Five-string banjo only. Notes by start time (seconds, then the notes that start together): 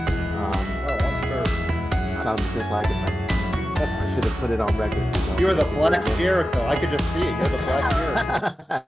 0.07 G#4
0.54 F#4
1.00 E4
1.23 G#4
1.69 E4
1.92 G#4
2.38 F#4
2.85 E4
3.07 G#4
3.54 F#4
3.77 G#3
4.23 F#4
4.68 E4
4.92 G#4
5.38 F#4
5.61 G#4
6.07 F#4
6.53 E4
6.76 G#4
7.22 E4
7.46 G#4
7.91 F#4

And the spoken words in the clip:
um, oh, I'm sure. I sounded just like him. Like I should have put it on record because You're the Black Jericho. I could just see it. You're the Black Jericho.